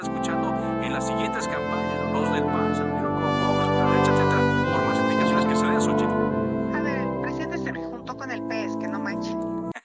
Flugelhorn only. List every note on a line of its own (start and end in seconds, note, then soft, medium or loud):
0.00 0.86 C4 medium
0.89 1.41 C4 medium
1.42 4.48 D4 medium
4.65 5.23 G4 medium
5.21 6.30 F4 medium
6.30 7.71 E4 medium
8.29 8.80 E4 soft
8.83 9.11 D4 soft
9.10 9.62 E4 medium
9.63 9.72 E4 medium